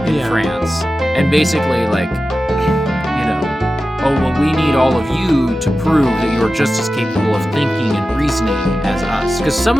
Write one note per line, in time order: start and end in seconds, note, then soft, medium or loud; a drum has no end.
0.00 0.56 A1 medium
0.00 0.09 F4 medium
0.06 0.42 E3 medium
0.06 0.42 A3 medium
0.06 0.43 C4 medium
0.06 0.44 E4 medium
0.06 0.47 E4 medium
0.06 high bongo medium
0.06 high conga soft
0.25 0.43 E4 medium
0.25 high bongo soft
0.25 high conga soft
0.43 0.79 E3 soft
0.43 0.80 A3 soft
0.43 0.62 C4 medium
0.43 0.80 C4 soft
0.43 0.81 E4 soft
0.43 0.82 G#4 medium
0.43 high bongo medium
0.43 high conga medium
0.62 1.14 E2 medium
0.62 0.99 E4 medium
0.62 high bongo soft
0.81 0.99 A4 medium
0.81 muted steel-string acoustic guitar stroke medium
0.81 high bongo medium
0.81 high conga soft
0.99 1.18 A3 medium
0.99 1.36 C4 medium
0.99 1.18 C4 medium
0.99 1.18 E4 medium
0.99 1.53 C5 medium
0.99 high conga soft
1.18 2.06 F2 medium
1.18 1.36 E3 soft
1.18 1.37 A3 soft
1.18 1.37 C4 medium
1.18 1.36 E4 soft
1.18 high bongo soft
1.18 low bongo medium
1.18 high conga medium
1.37 1.56 A3 medium
1.37 1.56 C4 medium
1.37 1.55 E4 medium
1.37 1.55 F4 medium
1.37 high bongo soft
1.37 high conga medium
1.55 1.92 C3 medium
1.55 1.92 F3 medium
1.55 1.93 A3 medium
1.55 1.92 C4 medium
1.55 1.93 C4 medium
1.55 1.94 F4 medium
1.55 1.96 A4 loud
1.55 high bongo medium
1.55 high conga soft
1.74 high bongo soft
1.74 high conga soft
1.93 2.30 F3 soft
1.93 2.30 A3 soft
1.93 2.30 C4 soft
1.93 2.30 F4 medium
1.93 2.33 F4 medium
1.93 2.31 F4 soft
1.93 high bongo medium
1.93 high conga medium
2.11 2.46 C2 medium
2.11 high bongo soft
2.11 high conga soft
2.30 2.49 C4 medium
2.30 2.87 A4 medium
2.30 muted steel-string acoustic guitar stroke medium
2.30 high bongo medium
2.30 high conga soft
2.48 2.66 C2 medium
2.48 2.66 F3 medium
2.48 2.67 A3 medium
2.48 2.67 C4 medium
2.48 2.67 F4 medium
2.48 2.85 A4 medium
2.48 high conga soft
2.67 3.55 D2 medium
2.67 2.86 F3 soft
2.67 2.86 A3 soft
2.67 2.86 C4 medium
2.67 2.86 F4 medium
2.67 high bongo soft
2.67 low bongo medium
2.67 high conga medium
2.86 3.04 F3 medium
2.86 3.04 A3 medium
2.86 3.05 C4 medium
2.86 3.22 D4 medium
2.86 3.05 F4 medium
2.86 3.04 F4 medium
2.86 high bongo soft
2.86 high conga medium
3.04 3.41 D3 medium
3.04 3.42 A3 medium
3.04 3.42 D4 medium
3.04 3.40 F#4 loud
3.04 3.43 F#4 medium
3.04 high bongo medium
3.04 high conga soft
3.23 3.42 F#4 medium
3.23 high bongo soft
3.23 high conga soft
3.42 3.79 D3 soft
3.42 3.79 A3 soft
3.42 3.60 D4 medium
3.42 3.80 D4 soft
3.42 3.80 F#4 soft
3.42 3.82 A4 medium
3.42 high bongo medium
3.42 high conga medium
3.60 4.13 A1 medium
3.60 3.97 F#4 medium
3.60 high bongo soft
3.78 4.21 G#4 loud
3.78 muted steel-string acoustic guitar stroke medium
3.78 high bongo medium
3.78 high conga soft
3.98 4.17 A3 soft
3.98 4.35 D4 medium
3.98 4.17 D4 medium
3.98 4.16 F#4 medium
3.98 high conga soft
4.16 5.04 E1 medium
4.16 4.35 D3 soft
4.16 4.36 A3 medium
4.16 4.35 D4 medium
4.16 4.33 F#4 soft
4.16 4.56 F#4 medium
4.16 high bongo soft
4.16 low bongo medium
4.16 high conga medium
4.34 4.54 A3 medium
4.34 4.54 D4 medium
4.34 4.53 F#4 medium
4.34 4.54 G#4 medium
4.34 high bongo soft
4.34 high conga medium
4.54 4.91 B2 medium
4.54 4.90 E3 medium
4.54 4.90 G#3 medium
4.54 4.91 B3 medium
4.54 4.90 E4 medium
4.54 4.92 E4 medium
4.54 4.95 G#4 loud
4.54 high bongo medium
4.54 high conga soft
4.72 high bongo soft
4.72 high conga soft
4.91 5.28 E3 soft
4.91 5.28 G#3 soft
4.91 5.28 B3 soft
4.91 5.29 E4 medium
4.91 5.59 E4 medium
4.91 5.28 G#4 medium
4.91 high bongo medium
4.91 high conga medium
5.10 5.62 B1 loud
5.10 high bongo soft
5.10 high conga soft
5.29 5.47 E4 medium
5.29 muted steel-string acoustic guitar stroke medium
5.29 high bongo medium
5.29 high conga soft
5.47 5.65 E3 soft
5.47 5.66 G#3 medium
5.47 5.66 B3 medium
5.47 5.66 E4 medium
5.47 5.84 B4 medium
5.47 high conga soft
5.66 6.54 A1 medium
5.66 5.84 E3 soft
5.66 5.85 G#3 soft
5.66 5.84 B3 soft
5.66 5.84 E4 soft
5.66 high bongo soft
5.66 low bongo medium
5.66 high conga medium
5.84 6.02 E3 medium
5.84 6.04 G#3 medium
5.84 6.03 B3 medium
5.84 6.21 E4 medium
5.84 6.03 E4 medium
5.84 6.03 G#4 medium
5.84 high bongo soft
5.84 high conga medium
6.03 6.39 E3 medium
6.03 6.41 B3 medium
6.03 6.40 C4 medium
6.03 6.41 E4 medium
6.03 6.45 A4 loud
6.03 high bongo medium
6.03 high conga soft
6.03 long guiro medium
6.21 6.40 A4 medium
6.21 high bongo soft
6.21 high conga soft
6.41 6.77 E3 soft
6.41 6.77 C4 soft
6.41 6.59 E4 medium
6.41 6.78 E4 soft
6.41 6.82 C5 medium
6.41 high bongo medium
6.41 high conga medium
6.41 short guiro medium
6.59 7.11 A2 medium
6.59 6.96 A4 medium
6.59 high bongo soft
6.59 short guiro medium
6.78 7.17 B4 medium
6.78 muted steel-string acoustic guitar stroke medium
6.78 high bongo medium
6.78 high conga soft
6.78 long guiro medium
6.96 7.15 B3 medium
6.96 7.15 C4 medium
6.96 7.15 E4 medium
6.96 7.33 E4 medium
6.96 high conga soft
7.15 8.03 G#2 loud
7.15 7.33 E3 soft
7.15 7.33 B3 medium
7.15 7.34 C4 soft
7.15 7.32 E4 medium
7.15 7.51 A4 medium
7.15 high bongo soft
7.15 low bongo medium
7.15 high conga medium
7.15 short guiro medium
7.33 7.52 B3 medium
7.33 7.52 C4 medium
7.33 7.52 E4 medium
7.33 7.52 G#4 medium
7.33 high bongo soft
7.33 high conga medium
7.33 short guiro medium
7.52 7.89 G#3 medium
7.52 7.90 B3 medium
7.52 7.89 E4 medium
7.52 7.90 E4 medium
7.52 7.93 B4 loud
7.52 high bongo medium
7.52 long guiro medium
7.72 high bongo soft
7.72 high conga soft
7.90 8.26 G#3 soft
7.90 8.26 B3 soft
7.90 8.27 E4 medium
7.90 8.26 G#4 medium
7.90 8.84 G#4 medium
7.90 high bongo medium
7.90 high conga medium
7.90 short guiro medium
8.09 8.61 B1 loud
8.09 high bongo soft
8.09 high conga soft
8.09 short guiro medium
8.27 8.46 E4 medium
8.27 muted steel-string acoustic guitar stroke medium
8.27 high bongo medium
8.27 high conga soft
8.27 long guiro medium
8.47 8.65 B3 medium
8.47 8.64 E4 medium
8.47 8.83 B4 medium
8.47 high conga soft
8.65 9.52 F1 loud
8.65 8.83 G#3 medium
8.65 8.84 B3 soft
8.65 8.83 E4 medium
8.65 high bongo soft
8.65 low bongo medium
8.65 high conga medium
8.65 short guiro medium
8.84 9.03 B3 medium
8.84 9.20 C4 medium
8.84 9.02 E4 medium
8.84 9.36 F4 medium
8.84 high bongo soft
8.84 high conga medium
8.84 short guiro medium
9.02 9.39 C3 medium
9.02 9.39 F3 medium
9.02 9.39 A3 medium
9.02 9.40 C4 medium
9.02 9.40 F4 medium
9.02 high bongo medium
9.02 high conga soft
9.02 long guiro medium
9.21 9.39 F4 medium
9.21 high bongo soft
9.21 high conga soft
9.39 9.76 F3 soft
9.39 9.77 A3 soft
9.39 9.57 C4 medium
9.39 9.77 C4 soft
9.39 9.75 E4 medium
9.39 high bongo medium
9.39 high conga medium
9.39 short guiro medium
9.58 9.78 C2 medium
9.58 9.78 F4 medium
9.58 high bongo soft
9.58 short guiro medium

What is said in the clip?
in Yeah. France and basically like you know oh well we need all of you to prove that you're just as capable of thinking and reasoning as us cuz some